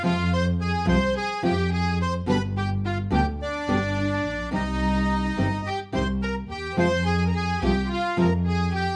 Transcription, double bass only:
\new Staff \with { instrumentName = "Double bass" } { \clef bass \time 4/4 \key f \dorian \tempo 4 = 107 f,4. c,8 r8 f,4. | g,,4. d,8 r8 g,,4 bes,,8 | c,4. g,,8 r8 c,4 ees,8 | f,4. c,8 r8 f,4. | }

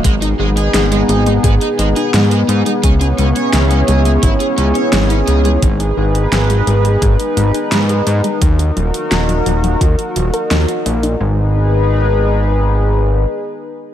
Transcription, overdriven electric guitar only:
\new Staff \with { instrumentName = "Overdriven electric guitar" } { \time 4/4 \key gis \minor \tempo 4 = 86 gis16 dis'16 gis16 gis'16 gis16 gis16 dis'16 dis'16 b16 dis'16 gis16 gis'16 gis'16 gis16 dis'16 dis'16 | cis'16 gis'16 cis'16 cis''16 cis'16 cis'16 gis'16 gis'16 e'16 gis'16 cis'16 cis''16 cis''16 cis'16 gis'16 gis'16 | r1 | r1 |
r1 | }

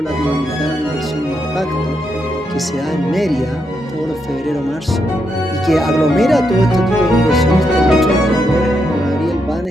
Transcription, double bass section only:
\new Staff \with { instrumentName = "Double bass section" } { \clef bass \time 3/4 \key fis \major \tempo 4 = 150 dis,4 dis,4 dis,4 | dis,4 dis,4 dis,4 | eis,4 eis,4 dis,4 | cis,4 cis,4 cis,4 |
ais,,8 fis,,8 fis,4 dis,4 | cis,8 b,,8 ais,,8 fis,,8 gis,,8 ais,,8 | dis,4 cis,4 b,,4 | cis,4 fis,4 cis,4 | }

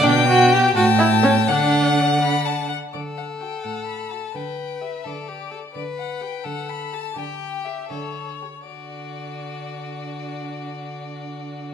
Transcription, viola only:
\new Staff \with { instrumentName = "Viola" } { \time 6/8 \key d \major \tempo 4. = 83 d'8 fis'8 g'8 fis'8 e'8 cis'8 | d'4. r4. | r4 fis'8 r4 fis'8 | r4 g'8 r4 g'8 |
r4 g'8 r4 g'8 | r4 g'8 r4 g'8 | d'2.~ | d'2. | }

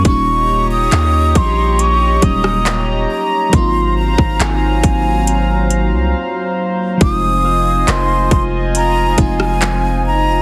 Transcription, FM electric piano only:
\new Staff \with { instrumentName = "FM electric piano" } { \time 4/4 \key ees \dorian \tempo 4 = 69 <g bes des' ees' f'>2~ <g bes des' ees' f'>8 <ges g bes des' ees' f'>4. | <ges bes c' ees' f'>1 | <f aes c' ees' f'>2~ <f aes c' ees' f'>8 <f aes c' ees' f'>4. | }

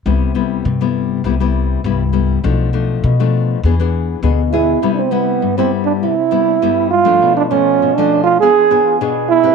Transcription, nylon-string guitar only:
\new Staff \with { instrumentName = "Nylon-string guitar" } { \time 4/4 \key c \major \tempo 4 = 101 << { <g b e'>8 <g b e'>8 r16 <g b e'>8. <g b e'>16 <g b e'>8. <g b e'>16 r16 <g b e'>8 | <f a d'>8 <f a d'>8. <f a d'>8. <b d' gis'>16 <b d' gis'>8. <b d' gis'>16 r16 <b d' gis'>8 | <g b e'>16 r16 <g b e'>8. <g b e'>4 r16 <g b e'>8 <g b e'>8 r16 <f a d'>16~ | <f a d'>8 <f a>8. <f a d'>8. <b d' gis'>8 <b d' gis'>8 <b d' gis'>8 r16 <c' g' b'>16 | } \\ { c4 g,4 c4 g,4 | b,4 b,4 e4 b,4 | c4 g,4 c4 g,4 | b,4 b,4 e4 b,4 | } >> }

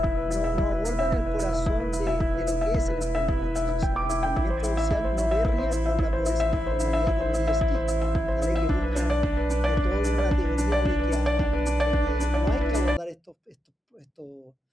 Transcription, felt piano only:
\new Staff \with { instrumentName = "Felt piano" } { \time 4/4 \key a \dorian \tempo 4 = 111 e'16 b'16 e'16 e''16 e'16 b'16 e'16 e''16 e'16 b'16 e'16 e''16 e'16 b'16 e'16 e''16 | e'16 b'16 e'16 e''16 e'16 b'16 e'16 e''16 e'16 b'16 e''16 e'16 g''16 d'''16 e'16 g''16 | e'16 c''16 e'16 e''16 e'16 c''16 e'16 e''16 e'16 c''16 e'16 e''16 e'16 c''16 e'16 e''16 | e'16 c''16 e'16 e''16 e'16 c''16 e'16 e''16 e'16 c''16 e'16 e''16 e'16 c''16 e'16 e''16 |
d'16 b'16 d'16 d''16 d'16 b'16 d'16 d''16 d'16 b'16 d'16 d''16 d'16 b'16 d'16 d''16 | d'16 b'16 d'16 d''16 d'16 b'16 d'16 d''16 d'16 b'16 d'16 d''16 d'16 b'16 d'16 d''16 | }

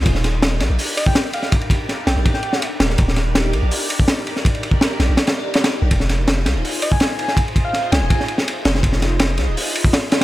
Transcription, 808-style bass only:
\new Staff \with { instrumentName = "808-style bass" } { \clef bass \time 4/4 \key ees \major \tempo 4 = 164 ees,,4. bes,,16 bes,,16 r2 | r4. bes,,16 bes,,16 r4. ees,,8 | ees,,4. bes,,16 bes,,16 r2 | r4. bes,,16 bes,,16 r4. r16 bes,,16 |
f,,4. c,16 ees,,16 r2 | r4. c,16 ees,,16 r4. f,,8 | f,,4. c,16 ees,,16 r2 | }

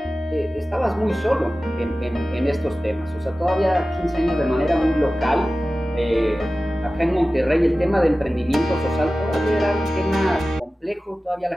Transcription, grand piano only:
<<
  \new Staff \with { instrumentName = "Grand piano" } { \time 4/4 \key c \minor \tempo 4 = 113 <ees' ees''>2 <c' c''>4 <bes bes'>4 | ees''4 r4. <ees' ees''>8 <f' f''>8. <ees' ees''>16 | <ees' ees''>8. <ees' ees''>16 <c' c''>8. <bes bes'>4.~ <bes bes'>16 <d' d''>8 | <ees' ees''>2. r4 |
<ees' g' bes'>4 <ees' g' bes'>8 <ees' g' c''>8 <ees' g' bes'>4 <ees' g' bes'>4 | }
  \new Staff \with { instrumentName = "Grand piano" } { \time 4/4 \key c \minor r4. <g bes ees'>4. r4 | <g bes ees'>8 r2. r8 | <ees bes d''>2~ <ees bes d''>8 <ees bes d'>8 r4 | <ees aes c'>4. r4 <ees aes c'>8 r4 |
bes,4. r2 r8 | }
>>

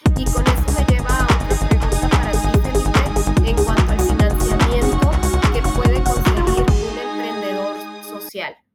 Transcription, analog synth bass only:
\new Staff \with { instrumentName = "Analog synth bass" } { \clef bass \time 4/4 \key fis \dorian \tempo 4 = 145 r16 gis,,16 fis,,16 gis,,16 r16 cis,16 cis,16 cis,16 r16 gis,,16 gis,,16 gis,,16 r16 gis,,16 gis,,16 gis,,16 | r16 fis,,16 fis,,16 fis,,16 r16 gis,,16 gis,,16 gis,,16 r16 gis,,16 gis,,16 gis,,16 r16 gis,,16 gis,,16 gis,,16 | r16 fis,,16 cis,16 fis,,16 r16 bis,,16 bis,,16 bis,,16 r16 fis,,16 fis,,16 fis,,16 r16 fis,,16 fis,,16 fis,,16 | r16 cis,16 cis,16 cis,16 r16 fis,,16 fis,,16 fis,,16 r16 fis,,16 fis,,16 fis,,16 r16 fis,,16 fis,,16 fis,,16 |
gis,,8 r2. r8 | }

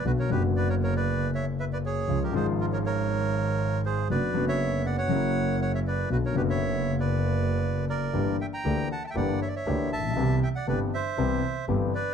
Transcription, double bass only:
\new Staff \with { instrumentName = "Double bass" } { \clef bass \time 4/4 \key b \minor \tempo 4 = 119 b,,8 fis,,2.~ fis,,8 | cis,8 gis,,2.~ gis,,8 | fis,,8 fis,,4. fis,,2 | b,,8 fis,,2.~ fis,,8 |
\key g \lydian g,,8 r8 d,8 r8 g,,8 r8 d,8 bes,,8 | c,8 r8 g,,8 r8 c,8 r8 g,,8 r8 | }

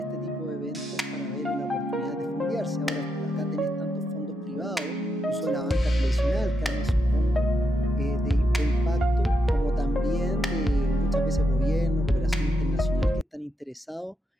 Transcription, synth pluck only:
\new Staff \with { instrumentName = "Synth pluck" } { \time 4/4 \key bes \dorian \tempo 4 = 127 r2. f''8 g''8 | bes'4 c''2~ c''8 des''8 | r2. ees''8 c''8 | c''4 des''2~ des''8 ees''8 |
r2. f''8 g''8 | bes'4 c''2~ c''8 des''8 | r2. ees''8 c''8 | }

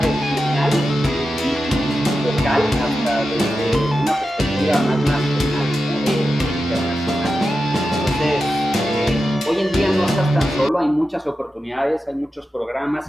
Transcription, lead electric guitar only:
\new Staff \with { instrumentName = "Lead electric guitar" } { \time 4/4 \key d \minor \tempo 4 = 90 a''16 gis''16 g''16 f''16 d''16 a'16 gis'16 g'16 e'16 d'16 d'4.~ | d'8 r4 c'''16 a''16 g''16 f''16 d''16 c''16 a'8 a'8~ | a'8 r2 f''16 g''16 a''4~ | a''8 g''8 f''8 d''2~ d''8 | }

